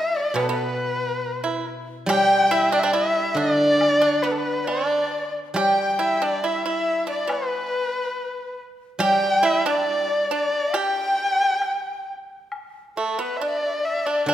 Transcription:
0.00 1.21 G3 medium
0.00 0.31 D4 medium
0.00 0.16 E5 medium
0.00 0.18 E5 medium
0.14 0.37 D5 medium
0.14 0.41 D5 medium
0.34 2.94 B2 medium
0.34 0.48 B3 medium
0.34 0.49 B4 medium
0.34 high woodblock medium
0.39 0.53 A4 medium
0.39 0.43 B4 medium
0.49 1.40 B3 medium
0.49 1.62 B4 medium
0.49 1.67 B4 medium
1.44 1.64 E4 medium
2.06 4.66 G3 medium
2.06 2.49 G4 loud
2.06 2.53 G5 loud
2.06 2.88 G5 loud
2.06 high woodblock medium
2.51 2.71 E4 medium
2.51 2.74 E5 medium
2.72 2.82 D4 medium
2.72 2.80 D5 loud
2.79 2.85 E5 medium
2.83 2.93 D4 medium
2.83 2.96 D5 medium
2.88 2.95 G5 medium
2.93 3.34 E4 medium
2.93 3.37 E5 medium
2.93 3.38 E5 medium
3.35 5.99 D3 medium
3.35 3.97 D4 medium
3.35 4.24 D5 medium
3.35 4.24 D5 loud
3.81 high woodblock medium
4.02 4.22 D4 medium
4.22 4.64 B3 medium
4.22 4.33 B4 medium
4.22 4.37 B4 medium
4.31 4.39 A4 medium
4.38 4.69 B4 medium
4.38 4.67 B4 medium
4.65 5.30 D4 medium
4.65 5.33 D5 medium
4.65 5.35 D5 medium
4.65 high woodblock soft
4.65 low woodblock soft
5.54 8.13 G3 medium
5.54 5.98 G4 medium
5.54 6.40 G5 medium
5.54 5.98 G5 medium
5.54 high woodblock medium
5.99 6.20 E4 medium
5.99 6.25 E5 medium
6.22 6.42 D4 medium
6.22 6.47 D5 medium
6.44 6.64 E4 medium
6.44 6.64 E5 medium
6.44 6.66 E5 medium
6.66 7.05 E4 medium
6.66 7.05 E5 medium
6.66 7.07 E5 medium
7.07 7.27 D4 medium
7.07 7.31 D5 medium
7.07 7.33 D5 medium
7.27 8.53 B3 medium
7.27 8.58 B4 medium
7.27 high woodblock medium
7.32 8.59 B4 medium
8.99 11.61 G3 medium
8.99 9.40 G4 medium
8.99 9.61 G5 loud
8.99 9.46 G5 loud
8.99 high woodblock medium
9.43 9.63 E4 medium
9.43 9.69 E5 loud
9.66 10.26 D4 medium
9.66 10.76 D5 medium
9.66 10.31 D5 medium
10.31 10.71 D4 medium
10.31 10.78 D5 medium
10.74 12.03 G4 medium
10.74 12.07 G5 medium
10.74 12.08 G5 loud
10.74 high woodblock medium
11.62 high woodblock soft
12.52 high woodblock medium
12.96 13.17 A3 medium
12.96 13.19 A4 medium
12.96 13.22 A4 medium
13.18 13.39 B3 medium
13.18 13.41 B4 medium
13.18 13.38 B4 medium
13.37 13.50 D5 medium
13.37 13.44 E5 medium
13.41 14.03 D4 medium
13.41 13.86 D5 medium
13.48 13.59 E5 medium
13.58 13.67 D5 medium
13.66 13.75 E5 medium
13.74 13.84 D5 medium
13.83 13.91 E5 medium
13.83 14.07 E5 medium
13.89 14.06 D5 medium
14.05 14.26 D4 medium
14.05 14.26 D5 medium
14.05 14.28 D5 medium
14.26 14.33 D3 medium
14.26 14.33 D4 medium
14.26 14.33 D5 medium
14.26 high woodblock soft

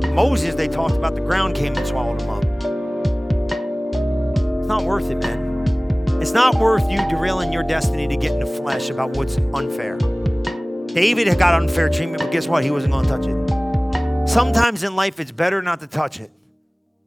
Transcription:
0.00 0.40 D2 loud
0.00 4.32 D3 medium
0.00 0.87 A3 medium
0.00 0.76 C4 medium
0.00 0.84 C4 medium
0.00 0.77 D4 medium
0.00 0.08 D#4 medium
0.00 0.87 F#4 medium
0.00 0.79 A4 medium
0.00 cross-stick loud
0.00 closed hi-hat medium
0.04 0.81 F#4 medium
0.04 0.79 D5 medium
0.45 0.83 D1 medium
0.45 closed hi-hat medium
0.85 2.39 G1 loud
0.85 4.32 G3 medium
0.85 2.40 A#3 medium
0.85 4.32 A#3 medium
0.85 2.41 D4 medium
0.85 4.32 F4 medium
0.85 2.41 F4 medium
0.85 kick loud
0.85 closed hi-hat medium
0.90 2.42 G4 medium
0.90 1.79 A#4 medium
0.90 2.43 D5 medium
1.31 closed hi-hat medium
1.75 2.66 C5 medium
1.75 cross-stick loud
1.75 closed hi-hat medium
2.19 closed hi-hat medium
2.42 2.60 F1 medium
2.42 kick medium
2.59 4.14 A#3 medium
2.59 4.14 D4 medium
2.59 4.15 F4 medium
2.59 closed hi-hat medium
2.64 4.16 G4 medium
2.64 2.71 C5 medium
2.64 3.50 D5 loud
2.72 4.20 D5 medium
3.05 kick medium
3.05 closed hi-hat medium
3.30 3.47 F1 medium
3.30 kick loud
3.49 3.95 D5 medium
3.49 cross-stick loud
3.49 closed hi-hat medium
3.92 4.31 C2 medium
3.92 6.94 D#5 medium
3.92 closed hi-hat medium
4.34 5.86 F1 loud
4.34 7.80 D#3 medium
4.34 7.80 A3 medium
4.34 5.88 C4 medium
4.34 7.80 C4 medium
4.34 5.89 D#4 medium
4.34 7.80 F4 medium
4.34 5.89 F4 medium
4.34 kick loud
4.34 closed hi-hat medium
4.38 5.90 A4 medium
4.38 5.91 D#5 medium
4.79 closed hi-hat medium
5.22 cross-stick loud
5.22 closed hi-hat medium
5.66 kick loud
5.66 closed hi-hat medium
5.90 6.08 D#1 medium
5.90 kick medium
6.07 7.61 C4 medium
6.07 7.62 D#4 medium
6.07 7.63 F4 medium
6.07 kick medium
6.07 closed hi-hat medium
6.11 7.64 A4 medium
6.11 6.18 D5 medium
6.19 7.68 D#5 medium
6.52 6.97 G5 medium
6.52 kick medium
6.52 closed hi-hat medium
6.78 6.98 D#1 medium
6.78 kick medium
6.96 7.35 F1 medium
6.96 7.38 G5 loud
6.96 cross-stick loud
6.96 closed hi-hat medium
7.40 7.79 F1 medium
7.40 8.31 F5 medium
7.40 closed hi-hat medium
7.81 8.44 A#1 loud
7.81 11.28 C3 medium
7.81 9.35 A#3 medium
7.81 11.28 A#3 medium
7.81 11.28 C4 medium
7.81 9.36 D4 medium
7.81 11.28 D4 medium
7.81 9.37 F4 medium
7.81 kick loud
7.81 closed hi-hat medium
7.85 9.38 A4 medium
7.85 9.38 C5 medium
8.27 8.73 D5 medium
8.27 closed hi-hat medium
8.70 9.61 C5 medium
8.70 cross-stick medium
8.70 closed hi-hat medium
9.14 9.53 A1 medium
9.14 closed hi-hat medium
9.38 kick medium
9.55 11.09 A#3 medium
9.55 11.10 D4 medium
9.55 11.11 F4 medium
9.55 10.03 A4 medium
9.55 closed hi-hat medium
9.61 11.12 C5 medium
10.00 10.39 A1 medium
10.00 11.36 A#4 medium
10.00 kick medium
10.00 closed hi-hat medium
10.26 kick loud
10.45 cross-stick loud
10.45 closed hi-hat medium
10.89 closed hi-hat medium
11.28 11.70 D2 loud
11.28 14.64 D3 medium
11.28 13.90 F#3 medium
11.28 12.83 C4 medium
11.28 14.64 C4 medium
11.28 12.84 D#4 medium
11.28 13.90 D#4 medium
11.28 12.84 F#4 medium
11.28 kick loud
11.28 closed hi-hat medium
11.33 12.85 A4 medium
11.33 11.77 C5 medium
11.33 12.86 D5 medium
11.75 11.96 D#2 medium
11.75 12.21 D5 medium
11.75 closed hi-hat medium
12.18 13.46 C5 medium
12.18 cross-stick loud
12.18 closed hi-hat medium
12.62 closed hi-hat medium
12.86 13.05 D2 medium
12.86 kick medium
13.01 13.43 A1 loud
13.01 13.91 F#3 medium
13.01 13.89 C4 medium
13.01 13.91 D#4 medium
13.01 kick medium
13.01 closed hi-hat medium
13.05 13.92 A4 medium
13.05 13.93 D5 medium
13.48 13.95 G5 medium
13.48 kick medium
13.48 closed hi-hat medium
13.74 kick loud
13.90 14.64 D2 loud
13.90 14.64 A3 medium
13.90 14.64 C4 medium
13.90 14.64 D4 medium
13.90 14.00 D#4 medium
13.90 14.64 F#4 medium
13.90 closed hi-hat medium
13.94 14.64 A4 medium
13.94 14.64 D5 medium
13.94 14.32 F#5 loud
13.94 cross-stick loud
13.99 14.64 F#4 medium
14.32 14.37 E5 medium
14.37 14.64 F5 loud
14.37 closed hi-hat medium

